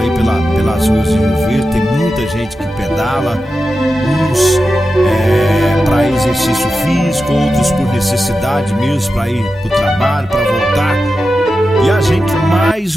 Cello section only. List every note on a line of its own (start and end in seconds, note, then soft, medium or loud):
0.00 0.16 B3 medium
0.17 0.25 A3 medium
0.47 0.76 G3 medium
0.77 1.66 A3 medium
2.58 2.66 D4 medium
2.89 2.97 E4 soft
3.18 3.24 D4 medium
3.33 3.39 C4 soft
3.47 3.76 D4 medium
3.76 4.06 C4 medium
4.06 4.36 E4 medium
4.36 4.65 F#4 medium
4.65 4.73 G4 medium
4.95 5.09 F#4 medium
5.10 5.16 E4 medium
5.24 5.53 F#4 medium
5.53 5.81 E4 medium
5.83 6.12 D4 medium
6.11 6.40 C4 medium
6.41 6.70 E4 medium
6.71 6.85 D4 medium
6.86 6.92 C4 soft
7.00 7.08 B3 medium
7.29 7.58 A3 medium
7.58 7.88 F#3 soft
7.88 9.40 G3 soft
10.60 11.43 D4 medium
11.47 12.72 E4 medium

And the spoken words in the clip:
aí pela, pelas ruas de Rio Verde, tem muita gente que pedala, uns é, para exercício físico, outros por necessidade mesmo para ir para o trabalho, para voltar. E a gente mais